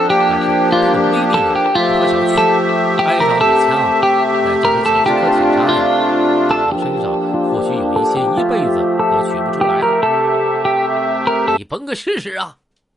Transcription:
0.00 1.72 F3 medium
0.00 1.72 D4 medium
0.10 1.74 A#3 medium
0.10 5.02 G4 medium
0.10 0.68 G4 loud
0.72 0.92 F4 medium
1.34 1.54 A4 medium
1.56 1.75 G4 medium
1.75 3.39 F3 medium
1.75 3.39 A3 medium
1.75 2.34 F4 loud
1.75 5.03 E5 medium
2.38 2.57 A4 medium
2.99 3.19 G4 loud
3.20 3.40 A#4 medium
3.41 5.05 C3 medium
3.41 6.69 A3 medium
3.41 3.99 A4 loud
4.03 4.23 G4 medium
4.65 4.85 A#4 medium
4.86 5.05 A4 medium
5.06 6.70 C3 medium
5.06 6.70 D4 medium
5.06 6.70 F4 medium
5.06 5.65 G4 loud
5.69 6.47 F4 medium
6.51 6.71 A4 medium
6.72 10.00 F3 medium
6.72 8.36 A#3 medium
6.72 8.36 D4 medium
6.72 7.30 G4 loud
6.72 11.58 G4 medium
7.34 7.54 F4 medium
7.96 8.16 A4 medium
8.17 8.36 G4 medium
8.37 11.58 A3 medium
8.37 8.96 F4 loud
8.37 11.58 E5 medium
8.99 9.19 A4 medium
9.61 9.81 G4 medium
9.82 10.02 A#4 medium
10.03 11.58 C3 medium
10.03 10.61 A4 loud
10.65 10.85 G4 medium
11.27 11.47 A#4 medium
11.48 11.58 A4 medium

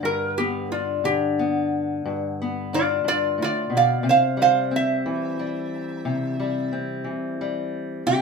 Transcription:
0.00 2.04 G2 medium
0.00 1.03 D3 medium
0.05 0.37 A#4 medium
0.38 1.38 B3 medium
0.38 0.70 G4 medium
0.72 2.72 D4 soft
0.72 1.04 F4 medium
1.04 4.06 D3 medium
1.04 1.38 G4 medium
1.39 2.39 B3 medium
2.05 3.03 G2 medium
2.42 4.04 B3 medium
2.73 4.03 D4 medium
2.73 3.07 F4 medium
2.73 3.06 D5 medium
3.04 3.39 G2 medium
3.04 3.38 F4 medium
3.08 3.40 D5 medium
3.38 3.69 A2 medium
3.42 3.72 F4 medium
3.42 3.74 D5 medium
3.70 4.03 B2 medium
3.77 4.06 D5 medium
3.77 4.08 F5 medium
4.03 5.05 C3 medium
4.09 4.39 C5 medium
4.09 4.41 F5 medium
4.37 5.39 G3 medium
4.42 4.72 C5 medium
4.42 4.74 F5 medium
4.71 6.71 C4 medium
4.76 6.72 E5 medium
5.06 7.03 E3 medium
5.39 6.39 G3 medium
6.05 7.07 C3 medium
6.40 7.41 G3 medium
6.73 8.03 C4 medium
7.04 8.03 E3 medium
7.41 8.21 G3 medium
8.07 8.21 C3 medium
8.07 8.21 G4 medium

